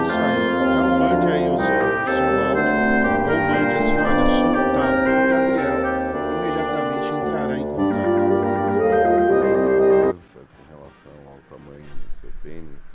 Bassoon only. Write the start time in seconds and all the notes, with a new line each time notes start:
Already playing: E2
0.10 F2
0.59 D#2
1.09 D2
1.58 C2
2.07 D#2
2.57 D2
3.05 G2
3.55 A#2
4.05 F2
4.55 D#2
5.06 C2
5.59 D#2
6.13 D2
6.68 D3
7.23 D2
7.77 G2
8.80 D#2
9.30 C2